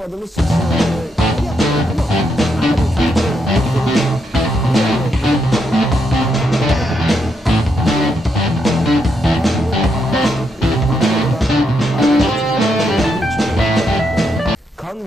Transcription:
0.37 E1 E2, kick, open hi-hat
0.50 E1 E2
0.60 E1 E2
0.69 E1 E2 E3
0.78 E1 E2, snare, open hi-hat
1.18 A1 A2 A3, kick, open hi-hat
1.27 E1 E2
1.38 kick
1.48 E1 E2
1.58 D2 D3 D4, snare, open hi-hat
1.79 E1 E2
1.89 muted picked electric bass stroke, muted distorted electric guitar stroke
1.98 kick, open hi-hat
2.08 G1 G2 G3
2.19 E1 E2
2.28 E1 E2
2.37 E1 E2, snare, open hi-hat
2.57 D2
2.62 D3 D4
2.67 E1 E2
2.77 E1 E2, kick, open hi-hat
2.97 E1 E2 E3, kick
3.07 E1 E2
3.15 snare, open hi-hat
3.27 E1 E2
3.46 G1 G2 G3
3.55 C2 C3, kick, open hi-hat
3.66 C2 C3
3.76 C2 C3
3.86 C2 C3 C4
3.94 C2 C3, snare, open hi-hat
4.34 E2 E3 E4, kick, open hi-hat
4.45 C2 C3
4.54 kick
4.63 C2 C3
4.74 A1 A2 A3, snare, open hi-hat
4.92 C2 C3
5.03 muted picked electric bass stroke, muted distorted electric guitar stroke
5.13 kick, open hi-hat
5.23 D2 D3 D4
5.32 C2 C3
5.43 C2 C3
5.52 C2 C3, snare, open hi-hat
5.72 A1 A2 A3
5.82 C2 C3
5.91 C2 C3, kick, open hi-hat
6.11 C2 C3 C4, kick
6.22 C2 C3
6.33 snare
6.42 C2 C3
6.52 snare
6.61 D2 D3 D4
6.69 E1 E2, kick, crash
6.81 E1 E2
6.89 E1 E2
6.98 E1 E2 E3
7.08 E1 E2, snare, open hi-hat
7.45 A1 A2 A3, kick, open hi-hat
7.56 E1 E2
7.66 kick
7.76 E1 E2
7.86 D2 D3 D4, snare, open hi-hat
8.07 E1 E2
8.15 muted picked electric bass stroke, muted distorted electric guitar stroke
8.24 kick, open hi-hat
8.35 G1 G2 G3
8.46 E1 E2
8.56 E1 E2
8.64 E1 E2, snare, open hi-hat
8.84 D2 D3 D4
8.94 E1 E2
9.05 E1 E2, kick, open hi-hat
9.24 E1 E2 E3, kick
9.34 E1 E2
9.43 snare, open hi-hat
9.54 E1 E2
9.71 G1 G2 G3
9.82 C2 C3, kick, open hi-hat
9.92 C2 C3
10.03 C2 C3
10.13 C2 C3 C4
10.23 C2 C3, snare, open hi-hat
10.61 E2 E3 E4, kick, open hi-hat
10.72 C2 C3
10.82 kick
10.90 C2 C3
11.00 A1 A2 A3, snare, open hi-hat
11.20 C2 C3
11.31 muted distorted electric guitar stroke, muted picked electric bass stroke
11.41 kick, snare
11.49 D2 D3 D4
11.58 C2 C3
11.69 C2 C3
11.79 C2 C3, snare
11.98 D2 D3 D4, snare
12.19 G2 G3 G4, kick, snare
12.28 C3 C4 C5
12.58 A2 A3 A4, snare
12.79 snare
12.88 G2 G3 G4
12.97 E1 E2 E3, kick, snare, open hi-hat
13.04 A5, muted distorted electric guitar stroke
13.11 muted picked electric bass stroke
13.17 E1 E2
13.22 G5
13.38 snare, open hi-hat
13.48 E1 E2
13.57 A1 A2 A3 E5, kick
13.76 E1 E2, snare, open hi-hat
13.86 G1 G2 G3, kick
13.96 E1 E2 E5
14.16 E1 E2, snare, open hi-hat
14.36 D5, muted picked electric bass stroke, muted distorted electric guitar stroke
14.45 A1 A2 A3, kick

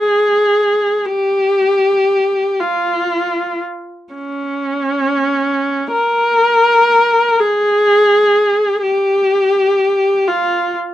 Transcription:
Already playing: G#4
1.05 G4
2.60 F4
4.14 C#4
5.91 A#4
7.40 G#4
8.82 G4
10.27 F4

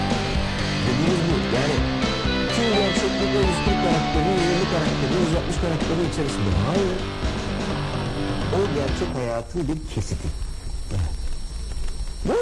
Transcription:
Already playing: G2 D3 G3 G5
0.10 G1 G2 D3, snare, crash
0.14 G3
0.34 G1 D3 G3, kick, crash
0.58 G1 G2 D3 G3, crash
0.82 G1, crash
1.05 G1 G2, snare, crash
1.09 D3 G3
1.30 C2 C3 G3 C4, kick, crash
1.53 C2 C3 G3 C4, crash
1.77 C2 G3 C4, kick, crash
2.00 C2 C3 G3 A4, snare, crash
2.05 C4
2.24 C2 G3 C4 B4, kick, crash
2.48 C2 C3 G3 C4 D5, crash
2.63 E5
2.72 C2 G5, crash
2.85 E5
2.95 C2 C3 G3 C4, snare, crash
3.19 C2 G3 C4 E5, crash
3.42 D2 D3 A3 D4 A5, kick, crash
3.56 A5
3.66 D2 D4 F#5, kick, crash
3.71 A3
3.90 D2 D3 A3 D4, snare, crash
4.13 D2 A3 D4, kick, crash
4.36 D2 D3 A3 D4, crash
4.62 D2, crash
4.85 D2 D3 A3 D4, snare, crash
5.09 D2 A3 D4, snare
5.23 snare
5.32 G1 G2 D3 G3, kick, ride
5.57 G1 G2 D3 G3, kick, ride
5.79 G1 G2, snare, ride
5.83 D3 G3
6.04 G1 G2 D3 G3, ride
6.28 G2 D3 G3, ride
6.52 G1 G2 D3 G3, kick, ride
6.74 G1, snare, ride
6.78 G2 D3 G3
6.99 G1 G2 D3 G3, ride
7.23 G1 G2 D3 G3, kick, snare
7.36 snare
7.45 G1 G2
7.50 D3 G3
7.59 snare
7.69 G1 G2 D3, high tom
7.73 G3
7.92 G1 G2 D3, high tom
7.96 G3
8.06 mid tom
8.16 G2 D3 G3
8.29 mid tom
8.41 G1 G2 D3 G3, mid tom
8.65 G1 G2 D3 G3, mid tom
8.77 floor tom
8.87 E1 E2 B2 E3, kick, crash

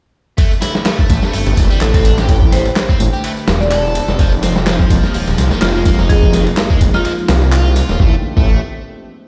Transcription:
0.38 D3 A3 C4 G4 B4, kick, ride, tambourine
0.51 tambourine
0.62 E4, snare, open hi-hat, ride, tambourine
0.75 snare, tambourine
0.86 A3, snare, clap, ride, tambourine
0.99 kick, tambourine
1.10 A1, kick, open hi-hat, ride, tambourine
1.23 snare, tambourine
1.33 G1 A3, open hi-hat, tambourine
1.46 G1, ride, tambourine
1.57 E1, kick, open hi-hat, ride, tambourine
1.70 A1 G3, tambourine
1.81 A1 A3 A4, snare, clap, ride, tambourine
1.94 C4 A4, kick, ride, tambourine
2.05 D4, open hi-hat, tambourine
2.18 G4, snare, ride, tambourine
2.29 kick, ride, tambourine
2.42 kick, tambourine
2.52 G3 C5, snare, open hi-hat, ride, tambourine
2.65 ride, tambourine
2.76 snare, clap, ride, tambourine
2.89 C4, kick, tambourine
3.00 A1, open hi-hat, tambourine
3.13 G4, tambourine
3.24 A3, ride, tambourine
3.37 tambourine
3.48 E1, snare, open hi-hat, ride, tambourine
3.60 D5, snare, tambourine
3.71 A4 D5, clap, ride, tambourine
3.85 tambourine
3.95 open hi-hat, ride, tambourine
4.08 F1, snare, tambourine
4.19 F3 G#3 A#3 D#4, kick, ride, tambourine
4.32 tambourine
4.43 C4, snare, open hi-hat, ride, tambourine
4.56 snare, tambourine
4.67 F3, snare, clap, ride, tambourine
4.80 kick, tambourine
4.90 F1, kick, open hi-hat, ride, tambourine
5.04 snare, tambourine
5.14 D#1 F3, open hi-hat, tambourine
5.27 D#1, ride, tambourine
5.38 C2, snare, open hi-hat, ride, tambourine
5.51 F1 D#3, snare, tambourine
5.61 F1 F3 F4, snare, clap, ride, tambourine
5.75 G#3 F4, tambourine
5.86 A#3, kick, open hi-hat, ride, tambourine
5.99 D#4, snare, tambourine
6.09 F4 G#4, kick, ride, tambourine
6.23 kick, tambourine
6.33 D#3, snare, open hi-hat, ride, tambourine
6.47 ride, tambourine
6.57 snare, clap, ride, tambourine
6.70 G#3, kick, tambourine
6.81 F1, kick, open hi-hat, ride, tambourine
6.94 D#4 F4, snare, tambourine
7.05 F3 F4, ride, tambourine
7.18 tambourine
7.28 C2, snare, open hi-hat, ride, tambourine
7.42 snare, tambourine
7.52 F4, clap, ride, tambourine
7.65 tambourine
7.76 open hi-hat, ride, tambourine
7.89 D#1, snare, tambourine
8.00 A1 D3 A3 B3 C4 G4, kick
8.37 A1 A3, kick

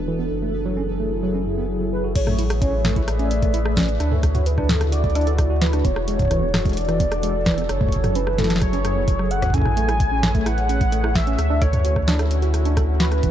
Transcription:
Already playing: E1 E3 B3 D4 F#4 A4 B4
0.08 E3
0.19 B3
0.31 F#1 F#3 E4 G#4
0.42 A3
0.65 F#3
0.77 C#4
1.00 A3
1.23 F#3
1.35 C#4
1.46 F#2
1.58 B3
1.81 F#3
1.92 B4
2.04 F#4
2.15 A1 A3 G#4 B4 C#5 E5, kick, closed hi-hat, crash
2.27 A3, cross-stick, mid tom
2.39 E4, closed hi-hat
2.50 cross-stick, closed hi-hat
2.62 C#4 C#5, kick, closed hi-hat
2.85 A3, cross-stick, snare, closed hi-hat, mid tom
2.96 E4, kick, closed hi-hat
3.08 D5, cross-stick, closed hi-hat
3.19 C#4, closed hi-hat
3.31 closed hi-hat
3.42 A3, kick, closed hi-hat
3.54 E4, closed hi-hat
3.65 cross-stick
3.77 C#4, kick, snare, closed hi-hat
3.80 snare
3.83 snare
3.86 snare, closed hi-hat
4.00 D2 C#3 D3 D4 E4 F#4 C#5, cross-stick, closed hi-hat
4.12 A4, mid tom
4.23 kick, cross-stick, closed hi-hat
4.35 F#4, closed hi-hat, mid tom
4.46 B4, closed hi-hat
4.58 D4, kick, cross-stick
4.69 A4, snare, closed hi-hat, mid tom
4.81 cross-stick, closed hi-hat
4.92 F#4 D5, closed hi-hat
5.04 kick, closed hi-hat
5.10 closed hi-hat
5.15 D4, cross-stick, closed hi-hat
5.21 closed hi-hat
5.27 A4, closed hi-hat
5.38 kick, cross-stick, closed hi-hat
5.50 F#4
5.62 B4, snare, closed hi-hat
5.73 D4, cross-stick, closed hi-hat
5.85 E1 E3 B3 D4 A4 C#5, kick, closed hi-hat
5.96 cross-stick
6.08 G#3, closed hi-hat
6.19 kick, closed hi-hat
6.22 kick
6.25 kick
6.28 kick
6.31 E3, kick, cross-stick, closed hi-hat
6.34 kick
6.37 kick
6.39 B3, kick
6.54 cross-stick, snare, closed hi-hat, mid tom
6.65 G#3, kick, closed hi-hat
6.69 closed hi-hat
6.73 closed hi-hat
6.77 D5, closed hi-hat
6.81 closed hi-hat
6.85 E3, cross-stick, closed hi-hat
6.89 closed hi-hat
7.00 B3, kick, closed hi-hat
7.12 cross-stick, closed hi-hat
7.23 G#3, closed hi-hat
7.46 E3, kick, cross-stick, snare, closed hi-hat
7.54 B3, cross-stick, closed hi-hat
7.62 D5, cross-stick
7.69 F#1 F#3 E4 G#4 C#5, cross-stick, closed hi-hat
7.81 A3, kick, mid tom
7.88 kick, closed hi-hat
7.96 kick
8.04 F#3, cross-stick, closed hi-hat, mid tom
8.15 C#4 B4, closed hi-hat
8.27 cross-stick
8.38 A3 A4, snare, closed hi-hat, mid tom
8.44 snare
8.50 snare, closed hi-hat
8.56 snare
8.61 F#3 C#5, kick, cross-stick, closed hi-hat
8.73 C#4, closed hi-hat
8.85 F#2, cross-stick, closed hi-hat
8.96 B3
9.08 kick, closed hi-hat
9.19 F#3, cross-stick
9.31 F#5, closed hi-hat
9.42 F#4, kick, cross-stick, closed hi-hat
9.46 kick
9.50 A1 C#4, kick
9.54 A3 B4 C#5 G#5, kick, closed hi-hat
9.58 kick
9.62 kick, cross-stick, mid tom
9.77 A3, closed hi-hat
9.88 E4, cross-stick, closed hi-hat
10.00 kick, closed hi-hat
10.12 C#4
10.23 cross-stick, snare, closed hi-hat, mid tom
10.35 A3, kick, closed hi-hat
10.46 E4 F#5, cross-stick, closed hi-hat
10.58 closed hi-hat
10.69 C#4, closed hi-hat
10.81 kick, closed hi-hat
10.92 A3, closed hi-hat
11.04 E4, cross-stick
11.15 E5, kick, snare, closed hi-hat
11.27 C#4, closed hi-hat
11.39 D2 D3 C#4 E4 F#4, cross-stick, closed hi-hat
11.50 D4
11.62 A4 C#5, kick, cross-stick, closed hi-hat
11.73 closed hi-hat, mid tom
11.85 F#4, closed hi-hat
11.96 kick, cross-stick
12.08 D4, snare, closed hi-hat
12.19 A4, cross-stick, closed hi-hat
12.31 closed hi-hat
12.42 F#4, closed hi-hat
12.54 cross-stick, closed hi-hat
12.65 D4, closed hi-hat
12.77 A4, kick, cross-stick, closed hi-hat
13.00 F#4 B4, snare, closed hi-hat
13.12 cross-stick, closed hi-hat
13.23 E1 E3, kick, closed hi-hat

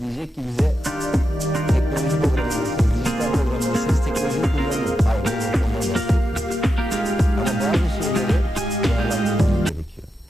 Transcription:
0.58 D#3 G4 D5 F5, kick, shaker
0.85 D4 D#4 F4 G4, shaker
1.01 shaker
1.13 kick, snare, shaker
1.41 shaker
1.55 D4 D#4 F4 A#4, shaker
1.68 kick, shaker
1.96 muted clean electric guitar stroke, shaker
2.10 muted clean electric guitar stroke, shaker
2.24 muted clean electric guitar stroke, kick, snare, shaker
2.37 D4 D#4 F4 A#4
2.51 shaker
2.65 shaker
2.79 A#3 G#4 C5, kick, shaker
3.05 A#3 C4 F4 G#4, shaker
3.20 shaker
3.34 kick, snare, shaker
3.62 shaker
3.75 A#3 C4 F4 G#4, shaker
3.89 kick, snare, shaker
4.16 G#5, muted clean electric guitar stroke, shaker
4.30 muted clean electric guitar stroke, shaker
4.44 F5, muted clean electric guitar stroke, kick, snare, shaker
4.58 A#3 C4 F4 A#4 F5
4.71 D#5, shaker
4.87 shaker
4.99 A#3 G4, kick, shaker
5.26 A#3 F4 G4, shaker
5.40 shaker
5.54 kick, snare, shaker
5.82 shaker
5.95 A#3 F4 A#4, shaker
6.09 kick, shaker
6.36 muted clean electric guitar stroke, shaker
6.50 muted clean electric guitar stroke, shaker
6.64 muted clean electric guitar stroke, kick, snare, shaker
6.78 A#3 F4 G4
6.91 G#3 D#4 F4 G4 D#5, shaker
7.05 shaker
7.19 kick, shaker
7.46 G#3 D#4 F4 G4, shaker
7.61 shaker
7.74 kick, snare, shaker
8.02 shaker
8.15 G#3 D#4 F4 G4, shaker
8.29 kick, snare, shaker
8.56 G#5, muted clean electric guitar stroke, shaker
8.70 muted clean electric guitar stroke, shaker
8.84 F5, muted clean electric guitar stroke, kick, snare, shaker
8.98 G#3 D#4 F4 G4
9.11 D#5, shaker
9.26 shaker
9.38 D#3 G3 A#3 F4 D5 F5, kick, shaker

